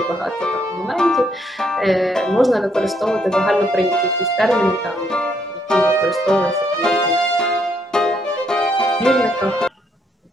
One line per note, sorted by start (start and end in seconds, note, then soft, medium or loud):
0.00 0.24 C5 medium
0.28 0.40 A#4 soft
0.40 0.59 F#4 soft
0.40 0.60 A4 soft
0.40 0.86 A4 soft
0.40 0.60 C5 soft
0.40 0.60 D5 soft
0.98 1.18 D4 medium
0.98 1.18 A#4 medium
0.98 1.19 D5 medium
0.98 1.18 G5 medium
1.58 1.78 D4 soft
1.58 1.78 A#4 soft
1.58 1.78 D5 soft
1.58 1.78 G5 soft
2.15 2.35 E4 medium
2.15 2.35 C5 medium
2.15 2.35 E5 medium
2.15 2.36 G5 medium
2.74 2.94 E4 soft
2.74 2.94 C5 soft
2.74 2.94 E5 soft
2.74 2.95 G5 medium
3.06 3.22 E4 soft
3.06 3.23 C5 soft
3.06 3.23 E5 soft
3.06 3.23 G5 soft
3.32 3.52 D4 medium
3.32 3.52 A#4 medium
3.32 3.52 D5 medium
3.32 3.64 D5 medium
3.32 3.52 F5 medium
3.66 4.51 F5 medium
3.91 4.11 F4 soft
3.91 4.12 A4 soft
3.91 4.12 C5 soft
3.91 4.12 F5 medium
4.50 4.70 D4 medium
4.50 4.70 A#4 medium
4.50 4.97 A#4 medium
4.50 4.70 D5 medium
4.50 4.70 F5 medium
4.97 5.10 C5 medium
5.10 5.30 D4 soft
5.10 5.30 A#4 soft
5.10 5.57 D5 soft
5.10 5.31 D5 soft
5.10 5.31 F5 soft
5.70 5.88 G4 medium
5.70 5.89 A#4 medium
5.70 6.11 D#5 medium
5.70 5.89 D#5 medium
5.70 5.89 G5 medium
6.15 6.27 C5 medium
6.28 6.46 G4 medium
6.28 6.46 A#4 medium
6.28 6.71 D5 medium
6.28 6.46 D#5 medium
6.28 6.47 G5 medium
6.72 6.84 D#5 medium
6.83 7.01 F4 medium
6.83 7.02 G#4 medium
6.83 7.02 C5 medium
6.83 7.02 F5 medium
6.83 7.69 F5 loud
7.39 7.57 F4 medium
7.39 7.57 G#4 medium
7.39 7.57 C5 medium
7.39 7.58 F5 medium
7.93 8.12 F4 medium
7.93 8.12 G#4 medium
7.93 8.12 C5 medium
7.93 8.12 D#5 medium
8.26 8.37 D5 medium
8.38 8.44 C5 medium
8.48 8.66 F4 medium
8.48 8.67 G#4 medium
8.48 8.67 C5 medium
8.48 8.67 D#5 medium
8.48 9.01 G5 medium
8.79 8.94 F4 medium
8.79 8.94 G#4 soft
8.79 8.95 C5 medium
8.79 8.95 D#5 soft
9.04 9.22 F4 medium
9.04 9.23 A4 medium
9.04 9.23 C5 medium
9.04 9.35 F5 medium
9.04 9.23 F5 medium
9.35 9.41 C5 medium
9.40 9.46 D5 medium
9.47 9.68 C5 medium
9.61 9.68 F4 medium
9.61 9.68 A4 medium
9.61 9.68 C5 medium
9.61 9.68 F5 medium